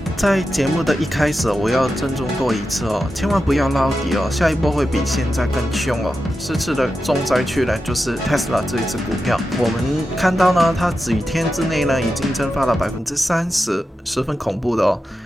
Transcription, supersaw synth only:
X:1
M:4/4
L:1/8
Q:"Swing 16ths" 1/4=148
K:F#m
V:1 name="Supersaw synth"
[F,FAeg]3 [F,FAeg] z4 | [F,FAeg]3 [F,FAeg] z4 | [CGBec']3 [CGBec'] z4 | [CGBec']3 [CGBec'] z4 |
[F,FAeg]3 [F,FAeg] z4 | [F,FAeg]3 [F,FAeg] z4 | [E,EFGd]3 [E,EFGd] z4 | [E,EFGd]3 [E,EFGd] z4 |]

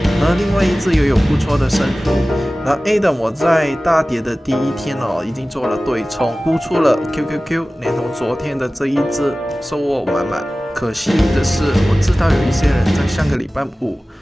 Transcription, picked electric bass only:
X:1
M:4/4
L:1/16
Q:"Swing" 1/4=108
K:Eb
V:1 name="Picked electric bass" clef=bass
B,,,2 z B,,, z2 C,,2 D,,2 B,,,2 z2 C,,2 | z16 | z16 | z16 |
z16 | F,,,4 G,,,2 F,,,2 C,,2 F,,4 D,,2 |]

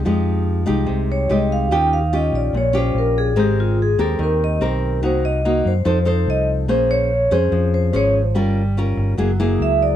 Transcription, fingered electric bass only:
X:1
M:4/4
L:1/8
Q:1/4=145
K:Fm
V:1 name="Fingered electric bass" clef=bass
F,,3 C,, C,,2 C,,2 | E,,3 B,,, B,,,2 B,,,2 | A,,,3 E,, E,,2 =B,,,2 | C,,3 _G,, F,,2 C,,2 |
B,,,3 F,, F,,2 A,,,2 | G,,,3 G,,, _G,,,2 D,,2 |]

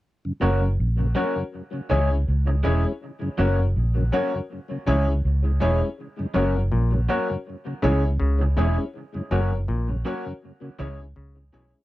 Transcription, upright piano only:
X:1
M:4/4
L:1/16
Q:"Swing 16ths" 1/4=81
K:F#mix
V:1 name="Upright piano"
z2 [CFAc] z3 [CFAc] z3 [CEGc] z3 [CEGc] [Gc] | z2 [CFAc] z3 [CFAc] z3 [CEGc] z3 [CEGc] [Gc] | z2 [CFAc] z3 [CFAc] z3 [CEGc] z3 [CEGc] [Gc] | z2 [CFAc] z3 [CFAc] z3 [CEGc] z3 [CEGc] [Gc] |]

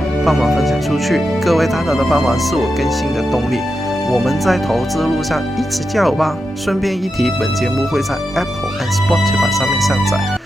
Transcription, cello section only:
X:1
M:4/4
L:1/16
Q:1/4=68
K:G
V:1 name="Cello section" clef=bass
D,4 F,,4 E,,4 D,,4 | G,,12- G,,3 z | G,,4 G,,4 G,,4 G,,4 |]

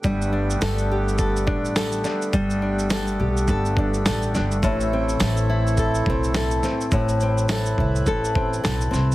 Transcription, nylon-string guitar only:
X:1
M:4/4
L:1/8
Q:"Swing 16ths" 1/4=105
K:G
V:1 name="Nylon-string guitar"
G, D A G A D A D | G, D A G A D A D | A,, C A E A C A C | A,, C A E A C A C |]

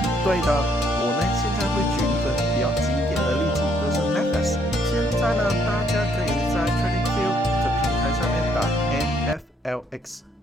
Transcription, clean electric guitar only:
X:1
M:4/4
L:1/8
Q:1/4=77
K:Bb
V:1 name="Clean electric guitar"
[B,,D,F,B,DA] [F,B,DA]3 [D,F,B,A]4 | [E,G,B,DG]4 [D,F,B,]4 | [B,,D,F,B,DA]3 [F,B,DA] [D,F,B,A]4 |]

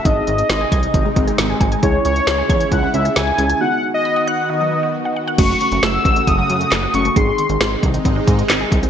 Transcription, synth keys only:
X:1
M:4/4
L:1/8
Q:1/4=135
K:F#dor
V:1 name="Synth keys"
[^B,DG]8 | [CEG]6- [CEG] [CEG] | [B,DF]8 | [A,CF]6- [A,CF] [A,CF] |
[^B,DG]8 |]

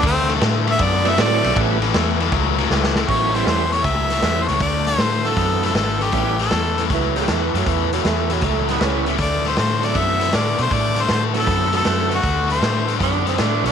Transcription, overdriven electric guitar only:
X:1
M:4/4
L:1/8
Q:"Swing" 1/4=157
K:D
V:1 name="Overdriven electric guitar" clef=bass
[D,A,] [D,A,] [D,A,] [D,A,] [D,B,] [D,B,] [D,A,] [D,A,] | [A,,E,] [A,,E,] [A,,E,] [A,,E,] [A,,F,] [A,,F,] [A,,E,] [A,,E,] | [A,,E,] [A,,E,] [A,,E,] [A,,E,] [A,,F,] [A,,F,] [A,,E,] [A,,E,] | [D,A,] [D,A,] [D,A,] [D,A,] [D,B,] [D,B,] [D,A,] [D,A,] |
[A,,E,] [A,,E,] [A,,E,] [A,,E,] [A,,F,] [A,,F,] [A,,E,] [A,,E,] | [A,,E,] [A,,E,] [A,,E,] [A,,E,] [A,,F,] [A,,F,] [A,,E,] [A,,E,] | [D,A,] [D,A,] [D,A,] [D,A,] [D,B,] [D,B,] [D,A,] [D,A,] | [D,A,] [D,A,] [D,A,] [D,A,] [D,B,] [D,B,] [D,A,] [D,A,] |
[D,A,] [D,A,] [D,A,] [D,A,] [D,B,] [D,B,] [D,A,] [D,A,] |]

